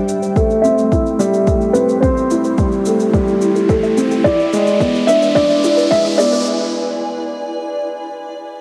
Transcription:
Already playing: upright piano G3, ambient pad A3 D4 C5 G5, felt piano E5, riser
0.09 shaker
0.22 synth arpeggio sound C5, shaker
0.36 upright piano A3, synth arpeggio sound E5, kick, shaker
0.41 ambient pad E4
0.50 synth arpeggio sound G4, shaker
0.62 upright piano C4, synth arpeggio sound A4, felt piano E5, shaker
0.78 synth arpeggio sound C5, shaker
0.92 upright piano E4, kick, shaker
1.06 shaker
1.19 upright piano G3, synth arpeggio sound G4, shaker
1.34 synth arpeggio sound A4, shaker
1.47 upright piano A3, kick, shaker
1.61 synth arpeggio sound E5, shaker
1.73 upright piano C4, felt piano B4, shaker
1.89 synth arpeggio sound A4, shaker
2.01 upright piano C4, synth arpeggio sound G4, felt piano C5, kick, shaker
2.17 synth arpeggio sound A4, shaker
2.31 upright piano E4, shaker
2.44 synth arpeggio sound C5, shaker
2.58 upright piano G3, synth arpeggio sound E5, kick, shaker
2.72 synth arpeggio sound G4, shaker
2.86 upright piano A3, synth arpeggio sound A4, shaker
3.00 synth arpeggio sound C5, shaker
3.14 upright piano G3, kick, shaker
3.27 synth arpeggio sound E5, shaker
3.41 synth arpeggio sound G4, shaker
3.56 synth arpeggio sound A4, shaker
3.69 upright piano A3, synth arpeggio sound C5, kick, shaker
3.83 synth arpeggio sound E5, shaker
3.97 upright piano C4, synth arpeggio sound G4, shaker
4.11 synth arpeggio sound A4, shaker
4.24 upright piano E4, synth arpeggio sound G#4, felt piano D5, kick, shaker
4.37 ambient pad B4, synth arpeggio sound B4, shaker
4.53 upright piano G#3, shaker
4.67 synth arpeggio sound D5, shaker
4.80 upright piano B3, synth arpeggio sound E5, kick, shaker
4.95 synth arpeggio sound G#4, shaker
5.07 upright piano D4, synth arpeggio sound B4, felt piano E5, ambient pad G#5, shaker
5.13 ambient pad D5
5.22 synth arpeggio sound D5, shaker
5.35 upright piano D4, felt piano D5, kick, shaker
5.50 synth arpeggio sound E5, shaker
5.64 upright piano E4, synth arpeggio sound G#4, shaker
5.77 synth arpeggio sound B4, shaker
5.91 upright piano G#3, synth arpeggio sound D5, felt piano E5, kick, shaker
6.05 synth arpeggio sound E5, shaker
6.18 upright piano B3, synth arpeggio sound G#4, felt piano D5, shaker
6.33 synth arpeggio sound B4, shaker

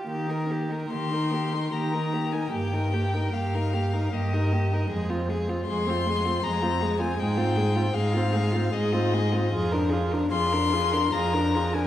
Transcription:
0.07 cello D#3, viola A#3, violin G4
0.27 viola D#4, violin A#4
0.48 viola A#3, violin G4
0.69 viola D#4, violin A#4
0.89 cello D#3, viola A#3, violin C6
0.94 violin G4
1.11 viola D#4, violin A#4
1.31 viola A#3, violin G4
1.53 viola D#4, violin A#4
1.72 cello D#3, viola A#3, violin G4 A#5
1.93 viola D#4, violin A#4
2.13 viola A#3, violin G4
2.32 viola D#4, violin A#4 G#5
2.52 cello G2, viola A#3, violin G4 G5
2.72 viola D#4, violin A#4
2.93 viola A#3, violin G4
3.14 viola D#4, violin A#4
3.33 cello G2, viola A#3, violin G4 F5
3.54 viola D#4, violin A#4
3.74 viola A#3, violin G4
3.93 viola D#4, violin A#4
4.12 cello G2, viola A#3, violin G4 D#5
4.33 viola D#4, violin A#4
4.52 viola A#3, violin G4
4.72 viola D#4, violin A#4
4.89 cello F2, viola G#3, violin G#4
5.09 viola C4, violin F4
5.28 viola G#3, violin G#4
5.48 viola C4, violin F4
5.66 cello F2, viola G#3, violin G#4 C6
5.87 viola C4, violin F4
6.06 viola G#3, violin G#4
6.25 viola C4, violin F4
6.42 cello F2, viola G#3, violin G#4 A#5
6.62 viola C4, violin F4
6.81 viola G#3, violin G#4
7.00 viola C4, violin F4 G#5
7.17 cello G#2, viola G#3, violin G#4 G5
7.37 viola C4, violin F4
7.56 viola G#3, violin G#4
7.75 viola C4, violin F4
7.94 cello G#2, viola G#3, violin G#4 F5
8.13 viola C4, violin F4
8.33 viola G#3, violin G#4
8.52 viola C4, violin F4
8.73 cello G#2, viola G#3, violin G#4 D#5
8.92 viola C4, violin F4
9.13 viola G#3, violin G#4
9.32 viola C4, violin F4
9.52 cello F2, viola F4, violin G#4
9.72 viola D4, violin A#4
9.90 viola F4, violin G#4
10.11 viola D4, violin A#4
10.31 cello F2, viola F4, violin G#4 C6
10.52 viola D4, violin A#4
10.72 viola F4, violin G#4
10.92 viola D4, violin A#4
11.12 cello F2, viola F4, violin G#4 A#5
11.33 viola D4, violin A#4
11.55 viola F4, violin G#4
11.74 viola D4, violin A#4 G#5

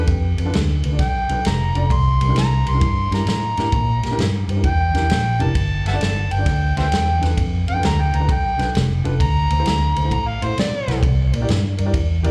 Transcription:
0.07 fingered electric bass F2, kick, ride
0.37 fingered electric bass F2, upright piano A4 B4, ride
0.45 upright piano D4 F4 A4 B4
0.54 fingered electric bass D2, snare, ride
0.83 fingered electric bass D2, upright piano A4 B4, ride
0.91 upright piano D4 F4 A4 D5
0.99 fingered electric bass B1, harmonica G5, kick, snare, ride
1.29 fingered electric bass B1, upright piano D4 F4 A4 B4, ride
1.45 fingered electric bass F1, harmonica A#5, snare, ride
1.75 fingered electric bass F1, upright piano D4 F4 A4 D5, ride
1.90 fingered electric bass C2, harmonica C6, kick, ride
2.20 fingered electric bass C2, upright piano G4 A#4, ride
2.28 upright piano D4 E4 G4 A#4
2.36 fingered electric bass C2, harmonica A#5, snare, ride
2.65 fingered electric bass C2, upright piano G4 A#4, ride
2.70 upright piano D4, harmonica C6
2.75 upright piano E4 G4 A#4
2.81 fingered electric bass G2, kick, ride
3.11 fingered electric bass G2, upright piano D4 E4 G4 A#4, harmonica A#5, snare, ride
3.26 fingered electric bass A2, snare, ride
3.57 fingered electric bass A2, upright piano D4 E4 G4 A#4, snare, ride
3.72 fingered electric bass A#2, kick, ride
4.03 fingered electric bass A#2, upright piano G4 A#4, snare, ride
4.11 upright piano D4 E4 G4 A#4
4.18 fingered electric bass G2, snare, ride
4.48 fingered electric bass G2, upright piano G4 C5, ride
4.56 upright piano D4 E4 G4 A#4
4.64 fingered electric bass E2, harmonica G5, kick, ride
4.94 fingered electric bass E2, upright piano D4 E4 G4 A#4, snare, ride
5.10 fingered electric bass A#1, snare, ride
5.39 fingered electric bass F1, upright piano D4 E4 G4 A#4, harmonica A5, ride
5.55 fingered electric bass G1, kick, ride
5.85 fingered electric bass G1, upright piano A4 B4, harmonica E5 F#5 A5, snare, ride
5.92 upright piano D4 F4 A4 D5
6.00 fingered electric bass G1, snare, ride
6.30 fingered electric bass G1, upright piano A4 B4, harmonica G5, ride
6.38 upright piano D4 F4 A4 D5
6.46 fingered electric bass D2, kick, snare, ride
6.77 fingered electric bass D2, upright piano D4 F4 A4 B4, harmonica C5 E5 G5, snare, ride
6.92 fingered electric bass E2, snare, ride
7.21 fingered electric bass E2, upright piano D4 F4 A4 B4, snare, ride
7.37 fingered electric bass F2, kick, ride
7.67 fingered electric bass F2, upright piano A4 B4, harmonica G5, ride
7.74 upright piano D4 F4 A4 B4
7.83 fingered electric bass D2, harmonica A#5, snare, ride
8.01 harmonica G5
8.12 fingered electric bass D2, upright piano A4 B4, ride
8.17 upright piano D4 F4, harmonica A#5
8.21 upright piano A4 B4
8.29 fingered electric bass B1, harmonica G5, kick, ride
8.58 fingered electric bass B1, upright piano D4 F4 A4 B4, snare, ride
8.74 fingered electric bass F1, snare, ride
9.04 fingered electric bass F1, upright piano D4 F4 A4 B4, ride
9.20 fingered electric bass D2, harmonica A#5, kick, ride
9.50 fingered electric bass D2, upright piano A4 C5, ride
9.58 upright piano E4 F#4 A4 C5
9.66 fingered electric bass D2, snare, ride
9.95 fingered electric bass D2, upright piano A4 C5, ride
10.04 upright piano E4 F#4 A4 C5
10.11 fingered electric bass A2, harmonica A#5, kick, ride
10.27 harmonica F5
10.41 fingered electric bass A2, upright piano E4 F#4 A4 C5, harmonica C5, ride
10.58 fingered electric bass B2, harmonica D5, snare, ride
10.87 fingered electric bass B1, upright piano E4 F#4 A4 C5, snare, ride
11.03 fingered electric bass C2, kick, ride
11.33 fingered electric bass A#2, upright piano A#4 D5, ride
11.40 upright piano E4 G4 A#4 D5
11.49 fingered electric bass G2, snare, ride
11.77 fingered electric bass G2, upright piano A#4 D5, ride
11.85 upright piano E4 G4 A#4 D5
11.94 fingered electric bass E2, kick, ride
12.23 fingered electric bass E2, upright piano E4 G4 A#4 D5, ride

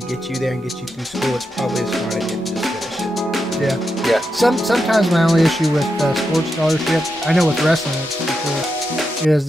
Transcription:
Already playing: analog synth pad C#3 E3 F#4 G#4 B4 D#6, tine electric piano F#3 C#4 E4 F#4 B4, grand piano F#5
0.09 shaker
0.35 shaker
0.70 shaker
0.87 upright bass F#1, analog synth pad F#4 A4 E5, closed hi-hat, riser
0.98 snare
1.05 closed hi-hat, shaker
1.14 tine electric piano F#3 A3 E4 G#4, snare, shaker
1.21 upright bass A1, grand piano A5, snare, closed hi-hat
1.32 snare
1.40 upright bass F#1, closed hi-hat, shaker
1.50 snare
1.57 tine electric piano F#3 A3 E4 G#4, grand piano G#5, closed hi-hat
1.68 snare
1.75 upright bass B1, tine electric piano F#3 A3 E4 G#4, closed hi-hat, shaker
1.86 snare
1.92 grand piano E5, snare, closed hi-hat
2.02 tine electric piano F#3 A3 E4 A4, snare
2.09 tine electric piano F#3 A3 E4, closed hi-hat, shaker
2.13 tine electric piano F#4
2.21 snare
2.29 upright bass F#1, closed hi-hat
2.45 closed hi-hat, shaker
2.55 tine electric piano F#3 A3 E4 G#4, snare, shaker
2.63 upright bass A1, grand piano A5, snare, closed hi-hat
2.74 snare
2.81 upright bass F#1, snare, closed hi-hat, shaker
2.91 snare, closed hi-hat
2.98 tine electric piano F#3 A3 E4 G#4, grand piano G#5, closed hi-hat
3.16 tine electric piano F#3 A3 E4 G#4, closed hi-hat, shaker
3.33 grand piano E5, snare, closed hi-hat
3.43 tine electric piano F#3 A3 E4 A4
3.50 tine electric piano F#3 A3 E4, snare, closed hi-hat, shaker
3.55 tine electric piano F#4
3.62 snare
3.69 upright bass F#1, closed hi-hat
3.80 snare
3.87 closed hi-hat, shaker
3.96 tine electric piano F#3 A3 E4 G#4, snare, shaker
4.03 upright bass A1, grand piano B5, snare, closed hi-hat
4.15 snare
4.23 upright bass F#1, closed hi-hat, shaker
4.33 snare
4.39 tine electric piano F#3 A3 E4 G#4, grand piano A5, closed hi-hat
4.51 snare
4.57 upright bass B1, tine electric piano F#3 A3 E4 G#4, closed hi-hat, shaker
4.68 snare
4.74 grand piano F#5, snare, closed hi-hat
4.84 tine electric piano F#3 A3 E4 A4, snare
4.91 tine electric piano F#3 A3 E4, closed hi-hat, shaker
4.96 tine electric piano F#4
5.03 snare
5.11 upright bass F#1, closed hi-hat
5.28 closed hi-hat, shaker
5.37 tine electric piano F#3 A3 E4 G#4, snare, shaker
5.45 upright bass A1, grand piano A5, snare, closed hi-hat
5.57 snare
5.64 upright bass F#1, closed hi-hat, shaker
5.73 snare
5.80 tine electric piano F#3 A3 E4 G#4, grand piano G#5, closed hi-hat
5.98 tine electric piano F#3 A3 E4 G#4, closed hi-hat, shaker
6.09 upright bass F#1
6.15 grand piano E5, snare, closed hi-hat
6.25 tine electric piano F#3 A3 E4 A4
6.33 upright bass C#2, tine electric piano E3 B3 D#4, snare, closed hi-hat, shaker
6.37 tine electric piano F#4
6.44 snare
6.52 upright bass C#2, analog synth pad E4 F#4 B4 D#5, closed hi-hat
6.62 snare
6.69 closed hi-hat, shaker
6.78 tine electric piano E3 B3 D#4 F#4, snare, shaker
6.86 upright bass E2, grand piano G#5, snare, closed hi-hat
6.98 snare
7.05 upright bass C#2, closed hi-hat, shaker
7.15 snare
7.22 grand piano F#5, closed hi-hat
7.33 snare
7.40 upright bass F#2, closed hi-hat, shaker
7.49 tine electric piano E3 B3 D#4 F#4, snare
7.57 grand piano D#5, snare, closed hi-hat
7.68 snare
7.76 closed hi-hat, shaker
7.85 snare
7.93 upright bass C#2, closed hi-hat
8.10 closed hi-hat, shaker
8.20 tine electric piano E3 B3 D#4 F#4, snare, shaker
8.28 upright bass E2, grand piano G#5, snare, closed hi-hat
8.38 snare
8.46 upright bass C#2, snare, closed hi-hat, shaker
8.56 snare, closed hi-hat
8.63 grand piano F#5, closed hi-hat
8.81 closed hi-hat, shaker
8.90 tine electric piano E3 B3 D#4 F#4
8.98 grand piano D#5, snare, closed hi-hat
9.17 snare, closed hi-hat, shaker

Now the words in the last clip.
get you there and get you through school, it's probably a smart idea to just finish it. I mean, yeah, Yeah. some sometimes my only issue with uh, sports scholarships, I know with wrestling it's for sure, is